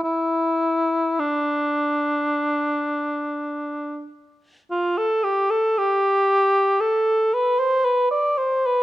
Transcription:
\new Staff \with { instrumentName = "Cor anglais" } { \time 4/4 \key d \dorian \tempo 4 = 54 e'4 d'2~ d'8 r8 | f'16 a'16 g'16 a'16 g'4 a'8 b'16 c''16 b'16 d''16 c''16 b'16 | }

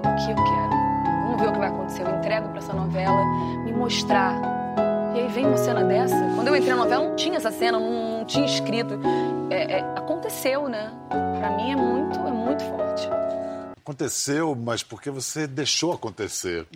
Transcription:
<<
  \new Staff \with { instrumentName = "Felt piano" } { \time 4/4 \key cis \minor \tempo 4 = 88 << { gis''8 b''8 a''8 gis''8 gis''4 e''8. r16 | r8 b''4. gis''8 fis''8 e''8. r16 | dis''8 fis''8 gis''4 dis''4 r4 | e''4 gis''4 fis''4. r8 |
fis''8 a''8 gis''8 fis''8 e''8 dis''8 e''8. r16 | } \\ { e''2 e''2 | r8 gis''4. b'2 | gis'2 gis'2 | b'2 b'2 |
a'2 a'2 | } >> }
  \new Staff \with { instrumentName = "Felt piano" } { \clef bass \time 4/4 \key cis \minor cis,8 gis,8 cis8 e8 gis4 e4 | e,8 b,8 e8 gis8 b4 gis4 | b,8 fis8 dis'8 fis'8 dis'4 fis'4 | cis4 <b cis' dis' e' fis'>2. |
fis,4 <a e' fis'>2. | }
>>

